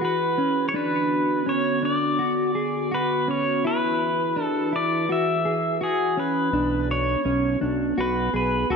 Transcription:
0.00 0.71 E3 medium
0.00 0.72 E4 medium
0.00 8.75 F#4 medium
0.00 0.38 F#4 medium
0.00 0.71 G#4 medium
0.00 0.71 B4 medium
0.05 0.68 B4 medium
0.38 0.74 C#4 medium
0.69 0.75 C#5 medium
0.74 3.60 D3 medium
0.74 3.60 B3 medium
0.74 1.46 D4 medium
0.74 1.49 B4 medium
1.46 1.82 C#4 medium
1.46 1.82 C#5 medium
1.83 2.19 D4 medium
1.83 2.94 D5 medium
2.19 2.55 F#4 medium
2.55 2.91 G#4 medium
2.91 3.27 F#4 medium
2.91 3.30 B4 medium
3.28 3.64 C#4 medium
3.28 3.66 C#5 medium
3.64 6.50 E3 medium
3.64 6.50 E4 medium
3.64 4.36 E4 medium
3.64 6.50 G#4 medium
3.64 6.50 B4 medium
3.64 4.43 B4 medium
4.36 4.72 D4 medium
4.43 4.75 A4 medium
4.73 5.08 E4 medium
4.73 5.11 D5 medium
5.09 5.45 F#4 medium
5.09 5.83 E5 medium
5.45 5.80 G#4 medium
5.81 6.17 F#4 medium
5.81 6.19 G#4 medium
6.17 6.53 C#4 medium
6.17 6.91 B4 medium
6.53 7.16 B1 loud
6.53 8.75 B3 medium
6.53 7.25 D4 medium
6.91 7.58 C#5 medium
7.25 7.57 B1 medium
7.25 7.61 C#4 medium
7.61 7.94 B1 medium
7.61 7.97 D4 medium
7.98 8.29 B1 loud
7.98 8.33 F#4 medium
7.98 8.35 B4 medium
8.34 8.65 B1 medium
8.34 8.70 G#4 medium
8.34 8.72 B4 medium
8.70 8.75 C#2 medium
8.70 8.75 F#4 medium
8.70 8.75 A4 medium

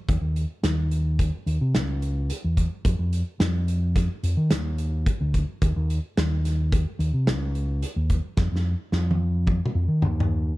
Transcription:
0.08 0.20 D#2 medium
0.08 kick loud
0.08 closed hi-hat medium
0.21 0.44 D#2 medium
0.36 closed hi-hat medium
0.63 1.30 D#2 loud
0.63 snare medium
0.63 closed hi-hat medium
0.91 closed hi-hat medium
1.19 kick medium
1.19 closed hi-hat medium
1.46 1.58 D#2 medium
1.46 closed hi-hat medium
1.61 1.76 C3 medium
1.75 2.30 C#2 medium
1.75 snare loud
1.75 closed hi-hat medium
2.02 closed hi-hat medium
2.30 closed hi-hat medium
2.44 2.66 E2 medium
2.57 kick medium
2.57 closed hi-hat medium
2.85 2.96 F2 medium
2.85 kick loud
2.85 closed hi-hat medium
2.99 3.21 F2 medium
3.13 closed hi-hat medium
3.40 4.07 F2 loud
3.40 snare medium
3.40 closed hi-hat medium
3.68 closed hi-hat medium
3.96 kick medium
3.96 snare soft
3.96 closed hi-hat medium
4.23 4.34 F2 medium
4.23 closed hi-hat medium
4.37 4.52 D#3 medium
4.51 5.07 D#2 medium
4.51 snare loud
4.51 closed hi-hat medium
4.78 closed hi-hat medium
5.06 kick medium
5.06 closed hi-hat medium
5.21 5.43 D2 medium
5.34 kick medium
5.34 closed hi-hat medium
5.62 5.73 D#2 medium
5.62 kick loud
5.62 closed hi-hat medium
5.76 5.98 D#2 medium
5.90 closed hi-hat medium
6.17 6.84 D#2 loud
6.17 snare loud
6.17 closed hi-hat medium
6.45 snare soft
6.45 closed hi-hat medium
6.72 kick loud
6.72 closed hi-hat medium
6.99 7.10 D#2 medium
6.99 closed hi-hat medium
7.13 7.29 C3 medium
7.27 7.83 C#2 medium
7.27 snare loud
7.27 closed hi-hat medium
7.55 closed hi-hat soft
7.82 closed hi-hat medium
7.96 8.18 D#2 medium
8.10 kick medium
8.10 closed hi-hat medium
8.37 8.49 F2 medium
8.37 kick loud
8.37 snare medium
8.52 8.74 F2 medium
8.56 snare soft
8.92 9.59 F2 loud
8.92 snare soft
9.11 high tom medium
9.47 kick medium
9.47 high tom medium
9.66 mid tom medium
9.75 9.86 F2 medium
9.88 10.04 D#3 medium
10.02 10.58 D#2 loud
10.02 mid tom medium
10.20 mid tom medium

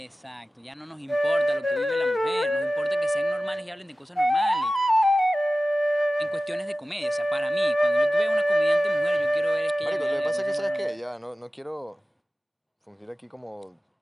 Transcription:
1.09 1.58 D5 medium
1.63 1.78 C#5 medium
1.77 1.85 B4 medium
1.83 1.91 C#5 medium
1.90 2.17 B4 medium
2.16 2.44 A4 medium
2.43 2.64 C#5 medium
2.62 3.59 D5 medium
4.17 4.31 F#5 medium
4.30 4.43 G5 medium
4.42 4.47 A5 medium
4.46 4.49 G5 medium
4.46 4.55 A5 medium
4.53 4.64 B5 medium
4.62 4.77 C#6 medium
4.75 4.91 B5 medium
4.89 5.04 A5 medium
5.03 5.20 G5 medium
5.19 5.35 F#5 medium
5.34 6.76 D5 medium
7.01 10.89 D5 medium

